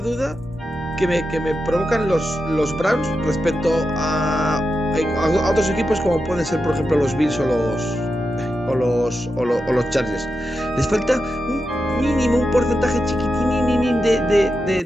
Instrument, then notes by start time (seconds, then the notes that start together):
pipe organ
Already playing: F1 A#1 F2 A#2
0.59 D#1 D#2 D#3 G3 A#3 A#4 G5 A#5
1.71 D#5 D#6
2.09 D5 D6
2.82 D#1 D#2 D#3 G#3 C4 C5 G#5 C6
3.19 A#4 A#5
3.53 G#5
3.60 A#5
3.68 G#4 D#5 G#5
5.00 D#1 D#2 G3 A#3 D#4 C5 G5 C6
5.72 A#4 G5 A#5
6.10 C6
6.18 A#5
6.26 G#5
6.37 A#5
6.45 G#1 G#2 F3 C4 F4 G#4 F5 G#5
6.85 A#5
6.93 G#5
7.03 G5
7.12 G#5
7.20 A#1 A#2 F3 A#3 D4 G4 D5 G5
7.95 F4 D5 F5
9.45 D#1 D#2 G3 A#3 D#4 A#4 G5 A#5
10.57 D#5 D#6
10.95 D5 D6
11.68 D#1 D#2 G#3 C4 D#4 C5 G#5 C6
12.04 A#4 A#5
12.41 G#4 D#5 G#5
13.84 D#1 D#2 A#3 D#4 G4 D#5 G5
14.58 G#1 G#2 G#3 C4 F4